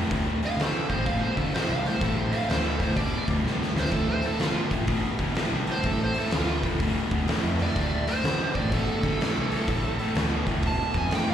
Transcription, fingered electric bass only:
0.11 0.40 D2 medium
0.57 0.94 D3 medium
0.98 1.20 A1 medium
1.37 1.53 D3 medium
1.69 1.99 C2 medium
2.01 2.31 A1 loud
2.49 2.78 D2 loud
2.89 3.12 D2 medium
3.28 3.42 D2 loud
3.43 3.72 C2 medium
3.74 3.90 D2 medium
3.92 4.21 D2 medium
4.40 4.77 D3 loud
4.80 5.03 A1 medium
5.19 5.35 D3 medium
5.52 5.82 C2 medium
5.84 6.13 A1 medium
6.34 6.62 D2 loud
6.74 6.95 D2 medium
7.12 7.27 D2 loud
7.43 7.66 F2 loud
7.76 8.05 D2 loud
8.24 8.61 D3 medium
8.64 8.86 A1 medium
9.04 9.19 D3 medium
9.37 9.67 C2 medium
9.69 9.97 A1 medium
10.15 10.44 D2 loud
10.56 10.78 D2 loud
10.95 11.10 F2 medium
11.12 11.34 E2 medium

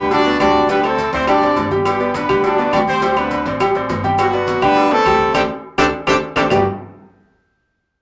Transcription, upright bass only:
0.00 0.37 D2 loud
0.40 1.07 D2 loud
1.13 1.40 D2 loud
1.42 1.55 A1 medium
1.57 2.24 G1 loud
2.29 2.70 D2 loud
2.73 3.40 D2 loud
3.45 3.73 A1 medium
3.75 3.88 A1 medium
3.89 4.57 G1 loud
4.62 5.03 D2 loud
5.05 5.33 D2 loud
5.35 5.45 D2 loud
5.78 5.89 D2 loud
6.07 6.18 D2 loud
6.36 6.47 D2 loud
6.51 6.64 G1 loud

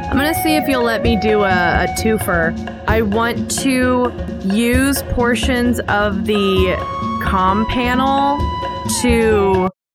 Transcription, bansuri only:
0.00 0.16 G#5 medium
0.14 0.60 F#5 loud
0.60 0.84 D#5 medium
0.60 0.64 F#5 medium
0.84 0.89 D#5 medium
0.88 1.09 C#5 medium
1.07 2.45 F#5 medium
6.33 6.55 D#6 medium
6.56 6.74 C6 loud
6.74 7.49 C#6 loud
7.48 8.16 B5 medium
8.16 8.90 B5 medium
8.88 9.32 G#5 medium
9.31 9.54 F#5 medium
9.55 9.68 F#5 medium

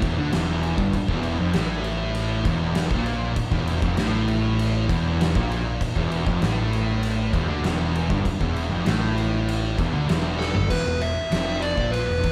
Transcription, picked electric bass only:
0.03 0.16 E1 loud
0.17 0.31 D2 loud
0.33 0.75 E1 medium
0.78 0.92 G1 medium
1.08 1.37 E1 medium
1.39 1.53 F1 loud
1.54 2.41 A1 loud
2.45 2.88 E1 medium
2.91 3.33 A#1 loud
3.52 3.80 E1 medium
3.82 3.97 F1 loud
3.98 4.85 A1 loud
4.89 5.32 E1 medium
5.36 5.78 A#1 loud
5.96 6.25 E1 loud
6.27 6.40 F1 loud
6.41 7.29 A1 loud
7.33 7.48 E1 loud
7.49 7.63 D2 loud
7.65 8.07 E1 loud
8.10 8.24 G1 loud
8.40 8.69 E1 medium
8.72 8.86 F1 loud
8.87 9.75 A1 loud
9.78 9.92 E1 loud
9.93 10.07 D2 loud
10.08 10.51 E1 medium
10.54 10.69 G1 medium
10.70 10.84 E1 medium
10.87 11.15 E1 medium
11.32 11.75 F1 loud
11.77 12.06 A#1 medium
12.08 12.22 E1 medium
12.24 12.32 E1 medium

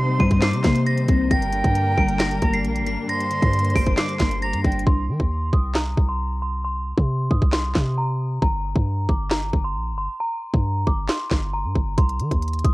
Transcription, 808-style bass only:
0.00 0.19 C3 loud
0.20 0.55 G2 loud
0.53 0.64 C3 loud
0.64 1.07 C3 loud
1.09 1.30 C2 loud
1.31 1.63 G1 loud
1.64 1.96 G2 loud
1.98 2.40 G1 loud
2.42 2.66 G1 loud
2.65 2.83 A#1 loud
2.81 2.97 G1 loud
3.42 3.74 G2 loud
3.76 3.97 G1 loud
4.20 4.55 G1 loud
4.53 4.64 G2 loud
4.64 4.86 G1 loud
4.87 5.10 C2 loud
5.09 5.19 D#3 loud
5.20 5.52 D#2 loud
5.53 5.96 C2 loud
5.98 6.94 C2 loud
6.98 7.30 C3 loud
7.31 7.42 G2 loud
7.42 7.74 C2 loud
7.76 8.40 C3 loud
8.42 8.74 G1 loud
8.76 9.08 G2 loud
9.09 9.52 G1 loud
9.53 9.77 G1 loud
9.76 9.94 A#1 loud
9.92 10.08 G1 loud
10.53 10.85 G2 loud
10.87 11.08 G1 loud
11.31 11.66 G1 loud
11.64 11.75 G2 loud
11.75 11.97 G1 loud
11.98 12.21 C2 loud
12.20 12.31 D#3 loud
12.31 12.63 D#2 loud
12.64 12.73 C2 loud

